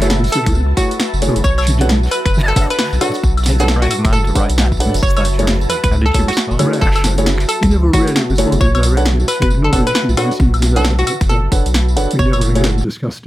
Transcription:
Already playing: F#1 F#4 B4 E5 A5
0.02 A3 E4 F#4 G#4 C#5, closed hi-hat, tambourine
0.10 snare, tambourine
0.24 open hi-hat, tambourine
0.32 A4, open hi-hat, tambourine, high woodblock
0.46 C#2, finger snap, kick, closed hi-hat, tambourine
0.55 tambourine
0.77 A3 E4 F#4 G#4 C#5, kick, open hi-hat, tambourine
0.91 closed hi-hat, tambourine
1.00 finger snap, snare, closed hi-hat, tambourine
1.14 F#1, tambourine
1.22 A3 E4 F#4 G#4 C#5, open hi-hat, tambourine
1.36 F#1, closed hi-hat, tambourine
1.44 B1 C#5, kick, tambourine
1.58 C#5, closed hi-hat, tambourine, high woodblock
1.67 open hi-hat, tambourine
1.81 D4 A4 B4 C#5 F#5, closed hi-hat, tambourine
1.89 snare, tambourine
2.03 tambourine
2.11 B4, open hi-hat, tambourine, high woodblock
2.25 F#1 B4, finger snap, kick, closed hi-hat, tambourine
2.34 tambourine
2.48 A4
2.56 F#1 D4 A4 B4 C#5 F#5, kick, open hi-hat, tambourine
2.70 B4, closed hi-hat, tambourine
2.79 B4, snare, closed hi-hat, tambourine
2.93 B1, tambourine
3.01 D4 F#4 A4 B4 C#5 F#5, open hi-hat, tambourine, high woodblock
3.15 open hi-hat, tambourine
3.23 B1, kick, tambourine
3.37 closed hi-hat, tambourine, high woodblock
3.46 snare, open hi-hat, tambourine
3.60 D4 A4 B4 C#5 F#5, closed hi-hat, tambourine
3.68 snare, tambourine
3.82 F#4, open hi-hat, tambourine
3.90 F#4, open hi-hat, tambourine, high woodblock
4.05 F#1, finger snap, kick, closed hi-hat, tambourine
4.13 A4, tambourine
4.27 tambourine
4.35 D4 A4 B4 C#5 F#5, kick, open hi-hat, tambourine
4.49 B1, closed hi-hat, tambourine
4.58 finger snap, snare, closed hi-hat, tambourine
4.72 kick, tambourine
4.80 D4 A4 B4 C#5 F#5, open hi-hat, tambourine
4.94 F#1, closed hi-hat, tambourine
5.03 F#1 C#5, kick, tambourine
5.17 C#5, closed hi-hat, tambourine, high woodblock
5.25 open hi-hat, tambourine
5.39 A3 E4 F#4 G#4 C#5, closed hi-hat, tambourine
5.47 snare, tambourine
5.61 tambourine
5.70 B4, open hi-hat, tambourine, high woodblock
5.84 C#2 B4, finger snap, kick, closed hi-hat, tambourine
5.92 tambourine
6.06 A4
6.14 C#2 A3 E4 F#4 G#4 A4 C#5, kick, open hi-hat, tambourine
6.28 F#4, closed hi-hat, tambourine
6.37 snare, closed hi-hat, tambourine
6.51 F#1, tambourine
6.59 A3 E4 F#4 G#4 C#5, open hi-hat, tambourine, high woodblock
6.73 open hi-hat, tambourine
6.81 F#1 A4, kick, tambourine
6.95 A4, closed hi-hat, tambourine, high woodblock
7.04 snare, open hi-hat, tambourine
7.18 A3 E4 F#4 G#4 C#5, closed hi-hat, tambourine
7.26 snare, tambourine
7.40 open hi-hat, tambourine
7.49 A4, open hi-hat, tambourine, high woodblock
7.63 C#2, finger snap, kick, closed hi-hat, tambourine
7.71 tambourine
7.93 A3 E4 F#4 G#4 C#5, kick, open hi-hat, tambourine
8.07 closed hi-hat, tambourine
8.16 finger snap, snare, closed hi-hat, tambourine
8.30 F#1, tambourine
8.38 A3 E4 F#4 G#4 C#5, open hi-hat, tambourine
8.52 F#1, closed hi-hat, tambourine
8.60 B1 F#4 C#5, kick, tambourine
8.75 C#5, closed hi-hat, tambourine, high woodblock
8.83 open hi-hat, tambourine
8.97 D4 A4 B4 C#5 F#5, closed hi-hat, tambourine
9.06 snare, tambourine
9.20 tambourine
9.28 B4, open hi-hat, tambourine, high woodblock
9.42 F#1 B4, finger snap, kick, closed hi-hat, tambourine
9.50 tambourine
9.64 A4
9.73 F#1 D4 A4 B4 C#5 F#5, kick, open hi-hat, tambourine
9.87 B4, closed hi-hat, tambourine
9.95 B4, snare, closed hi-hat, tambourine
10.09 B1, tambourine
10.17 D4 F#4 A4 B4 C#5 F#5, open hi-hat, tambourine, high woodblock
10.31 open hi-hat, tambourine
10.40 B1, kick, tambourine
10.54 closed hi-hat, tambourine, high woodblock
10.62 snare, open hi-hat, tambourine
10.76 D4 A4 B4 C#5 F#5, closed hi-hat, tambourine
10.85 snare, tambourine
10.99 F#4, open hi-hat, tambourine
11.07 F#4, open hi-hat, tambourine, high woodblock
11.21 F#1, finger snap, kick, closed hi-hat, tambourine
11.29 A4, tambourine
11.52 F#1 D4 A4 B4 C#5 F#5, kick, open hi-hat, tambourine
11.66 B1, closed hi-hat, tambourine
11.74 finger snap, snare, closed hi-hat, tambourine
11.88 tambourine
11.97 F#1 D4 A4 B4 C#5 F#5, open hi-hat, tambourine
12.11 closed hi-hat, tambourine
12.19 F#1 C#5, kick, tambourine
12.33 C#5, closed hi-hat, tambourine, high woodblock
12.41 open hi-hat, tambourine
12.55 A3 E4 F#4 G#4 C#5, closed hi-hat, tambourine
12.64 snare, tambourine
12.78 tambourine

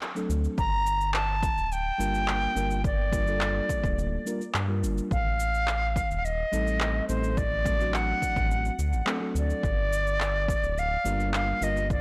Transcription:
0.01 clap, cabasa
0.15 F#3 A3 C4 D4 A4, cabasa
0.29 D2, cabasa
0.44 cabasa
0.58 G1 A#5, kick, cabasa
0.87 cabasa
1.01 cabasa
1.14 A5, clap, cabasa
1.43 kick, cabasa
1.57 D1, cabasa
1.72 G5, cabasa
1.98 G1 G3 A#3 D4 F4 A#4, cabasa
2.14 cabasa
2.28 clap, cabasa
2.55 G1 G3 A#3 D4 F4 A#4, cabasa
2.71 cabasa
2.84 D5, kick, cabasa
3.12 G3 A#3 D4 F4 A#4, kick, cabasa
3.25 G3 A#3 D4 F4 A4, cabasa
3.41 clap, cabasa
3.69 kick, cabasa
3.84 D1, kick, cabasa
3.99 cabasa
4.25 G3 A#3 D4 F4 A#4, cabasa
4.41 cabasa
4.54 G2, clap, cabasa
4.68 G3 A#3 D4 F4 A#4
4.83 G1, cabasa
4.98 cabasa
5.11 A1 F5, kick, cabasa
5.40 cabasa
5.54 cabasa
5.67 clap, cabasa
5.96 kick, cabasa
6.11 D#1, cabasa
6.18 F5
6.25 D#5, cabasa
6.52 A1 G3 A3 C4 D#4 A4, cabasa
6.67 cabasa
6.80 clap, cabasa
7.08 A1 G3 A3 C4 D#4 A4 C5, cabasa
7.24 cabasa
7.37 D5, kick, cabasa
7.65 F#3 A3 C4 D4 A4, kick, cabasa
7.78 F#3 A3 C4 D4 F#4, cabasa
7.94 F#5, clap, cabasa
8.22 kick, cabasa
8.36 A1, kick, cabasa
8.51 cabasa
8.65 cabasa
8.79 D2, cabasa
8.93 A1, cabasa
9.05 F#3 A3 C4 D4 A4, clap, cabasa
9.20 F#3 A3 C4 D4 A4
9.35 D2 D5, cabasa
9.50 cabasa
9.63 G1, kick, cabasa
9.93 cabasa
10.07 cabasa
10.20 clap, cabasa
10.48 kick, cabasa
10.63 D1, cabasa
10.78 F5, cabasa
11.04 G1 G3 A#3 D4 F4 A#4, cabasa
11.20 cabasa
11.34 F5, clap, cabasa
11.61 G1 G3 A#3 D4 F4 A#4 D#5, cabasa
11.77 cabasa
11.90 D5, kick, cabasa

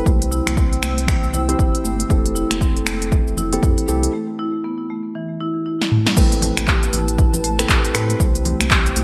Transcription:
0.05 C2 A3 C4 E4 C5 G5 E6, kick, high conga, shaker
0.22 closed hi-hat, muted conga, shaker
0.31 E4, shaker
0.47 C2, finger snap, closed hi-hat, muted conga, high conga, low conga, shaker
0.57 C4, kick, shaker
0.72 closed hi-hat, muted conga, shaker
0.82 C2 A3, finger snap, high conga, shaker
0.98 closed hi-hat, shaker
1.07 E3, finger snap, kick, muted conga, high conga, shaker
1.23 C2, shaker
1.33 E4, muted conga, high conga, low conga, shaker
1.49 C4 E4 G4 C5, closed hi-hat, shaker
1.59 G1 E4, kick, muted conga, shaker
1.75 closed hi-hat, shaker
1.84 G1 A3, high conga, shaker
1.99 closed hi-hat, muted conga, shaker
2.09 F1 A3 C4 E4 G4 A4, kick, high conga, shaker
2.25 closed hi-hat, muted conga, shaker
2.35 E4, shaker
2.51 F1, finger snap, closed hi-hat, muted conga, high conga, shaker
2.61 C4, kick, shaker
2.76 closed hi-hat, muted conga, shaker
2.85 F1 A3, finger snap, high conga, shaker
3.02 closed hi-hat, shaker
3.11 E3, kick, muted conga, shaker
3.27 F1, shaker
3.37 E4, muted conga, low conga, shaker
3.52 C4 E4 G4 A4, closed hi-hat, high conga, shaker
3.62 F2 E4, kick, muted conga, shaker
3.78 closed hi-hat, shaker
3.88 C2 A3 C4 E4 G4 A4, shaker
4.03 closed hi-hat, muted conga, shaker
4.13 A3
4.39 E4
4.64 B3
4.90 A3
5.15 E3
5.41 E4
5.66 E4
5.82 snare
5.91 A3, mid tom
6.07 snare
6.16 A1 A3 C4 E4 A4 B4 A5, kick, crash, high conga, shaker
6.32 closed hi-hat, muted conga, shaker
6.42 A3, open hi-hat, low conga, shaker
6.57 A1, finger snap, closed hi-hat, muted conga, high conga, shaker
6.68 G4, kick, clap, shaker
6.83 closed hi-hat, muted conga, shaker
6.93 A1 E4, open hi-hat, high conga, low conga, shaker
7.08 closed hi-hat, shaker
7.18 E4, kick, muted conga, shaker
7.33 A1, closed hi-hat, low conga, shaker
7.44 A3, open hi-hat, muted conga, shaker
7.59 C4 E4 A4 B4, finger snap, closed hi-hat, high conga, shaker
7.69 A1 G4, kick, clap, muted conga, shaker
7.85 closed hi-hat, shaker
7.94 A2 C4 E4 A4 B4, finger snap, open hi-hat, shaker
8.09 closed hi-hat, muted conga, shaker
8.20 C2 A3 C4 E4 G4 C5 G5 E6, kick, high conga, shaker
8.35 closed hi-hat, muted conga, shaker
8.45 A3, open hi-hat, low conga, shaker
8.60 C2, finger snap, closed hi-hat, muted conga, high conga, shaker
8.71 G4, kick, clap, shaker
8.85 closed hi-hat, muted conga, shaker
8.96 C2 E4, open hi-hat, high conga, shaker

